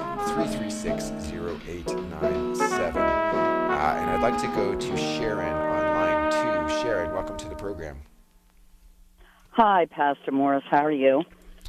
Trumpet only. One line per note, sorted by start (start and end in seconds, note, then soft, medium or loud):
0.03 0.14 F4 medium
0.16 0.43 G#4 medium
2.60 2.65 A4 loud
2.71 2.82 F#4 medium
2.95 3.29 E4 medium
3.33 3.67 E4 medium
3.69 3.75 F#4 medium
3.82 4.76 G#4 medium
4.94 7.90 D#4 medium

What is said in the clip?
336 0897. Uh, and I'd like to go to Sharon on line two. Sharon, welcome to the program. Hi, Pastor Morris. How are you?